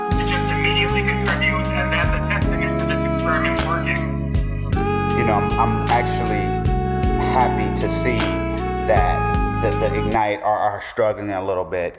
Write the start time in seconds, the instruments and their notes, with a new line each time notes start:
Already playing: tine electric piano G#4 F#5 G#5, tenor saxophone G#4
0.08 fretless electric bass G#1, tine electric piano F#3 G#3, tonewheel organ C5 F#5 G#5 D#6, kick, closed hi-hat, crash
0.13 tine electric piano C4 D#4
0.17 tine electric piano G#4
0.49 closed hi-hat
0.89 fretless electric bass C2, closed hi-hat
1.26 tenor saxophone D#4, clap, closed hi-hat
1.65 closed hi-hat
2.04 fretless electric bass D2, kick, closed hi-hat
2.37 tine electric piano E3, tenor saxophone D#4
2.41 fretless electric bass C#2, tine electric piano B3 C#4, tonewheel organ E4 C#5 B5 D#6, tenor saxophone E4, kick, closed hi-hat
2.45 tine electric piano G#4 D#5
2.79 closed hi-hat
3.19 fretless electric bass B1, closed hi-hat
3.57 fretless electric bass C#2, clap, closed hi-hat
3.96 closed hi-hat
4.35 fretless electric bass G1, kick, closed hi-hat
4.69 tine electric piano F#3 G#3, tonewheel organ A3 F#5 G#5 E6, kick, closed hi-hat
4.73 fretless electric bass F#1, tine electric piano C#4 E4, tenor saxophone G#4
4.78 tine electric piano A3 G#4
5.10 closed hi-hat
5.50 fretless electric bass A1, tenor saxophone G#4, closed hi-hat
5.87 tenor saxophone F#4, clap, closed hi-hat
6.26 closed hi-hat
6.65 fretless electric bass C2, tenor saxophone F#4, kick, closed hi-hat
7.01 fretless electric bass B1, tine electric piano F#3 A3, tonewheel organ A3 C#6, kick, closed hi-hat
7.05 tine electric piano C#4 E4
7.10 tine electric piano G#4
7.41 closed hi-hat
7.76 tenor saxophone F#4
7.81 fretless electric bass A1, tenor saxophone E4, closed hi-hat
8.18 fretless electric bass B1, tenor saxophone E4, clap, closed hi-hat
8.58 tenor saxophone F#4, closed hi-hat
8.96 fretless electric bass A1, tenor saxophone G#4, kick, closed hi-hat
9.31 tine electric piano F#3 G#3, tonewheel organ G#4 F#5 C6, kick, closed hi-hat
9.35 fretless electric bass G#1, tine electric piano C4 D#4, tonewheel organ D#6
9.40 tine electric piano F#4
9.47 tine electric piano G#4
9.72 closed hi-hat
10.12 closed hi-hat